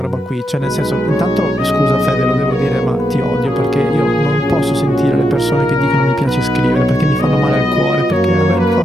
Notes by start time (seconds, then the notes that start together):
Already playing: F#2 F#4 A#4
0.10 B4
0.59 B1 G#3 D#4 F#4 B4
1.09 C#5
1.57 F#3 C#4 G#4 D#5
2.05 B3
2.51 A#3 C#5
2.98 B4
3.44 A#1 C#4 F#4 G#4
3.92 F3 F4
4.38 F#3 C#4 F4
4.86 G#3 C#4 F#4
5.31 A#3 D#4 A#4
5.78 C#4
6.24 B1 B3 D#4 B4
6.74 C#5
7.19 G#3 B3 D#4 D#5
7.66 F#3 F4
8.10 F#2 A#3 F#4 C#5
8.56 B4